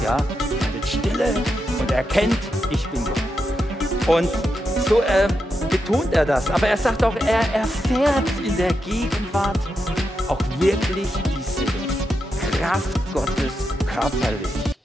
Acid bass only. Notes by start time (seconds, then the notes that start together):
0.29 G3
0.40 D4
0.51 B3
0.61 A3
0.93 A3
1.04 D4
1.36 B3
1.46 A3
1.57 G3
1.68 B3
1.78 G3
2.21 F#3
2.31 G3
2.42 G3
2.85 F#3
3.06 F#3
3.16 A3
3.70 G3
3.80 D4
3.91 B3
4.02 A3
4.34 A3
4.44 D4
4.76 B3
4.87 A3
4.97 G3
5.08 B3
5.19 G3
5.29 F#3
5.61 E3
5.72 F#3
5.83 F#3
6.25 E3
6.46 E3
6.57 G3
7.10 F#3
7.21 C#4
7.31 A3
7.42 G3
7.74 G3
7.85 C#4
8.17 A3
8.27 G3
8.38 F#3
8.48 A3
8.59 F#3
8.70 F#3
9.02 E3
9.12 F#3
9.23 F#3
9.65 E3
9.87 E3
9.97 G3
10.51 F#3
10.61 C#4
10.72 A3
10.82 G3
11.14 G3
11.25 C#4
11.57 F#4
11.68 F#3
11.78 G3
11.89 F#3
12.00 F#3
12.10 G3
12.42 F#3
12.53 G3
12.63 G3
13.06 F#3
13.27 F#3
13.38 A3
13.91 G3
14.02 D4
14.12 B3
14.23 A3
14.55 A3
14.65 D4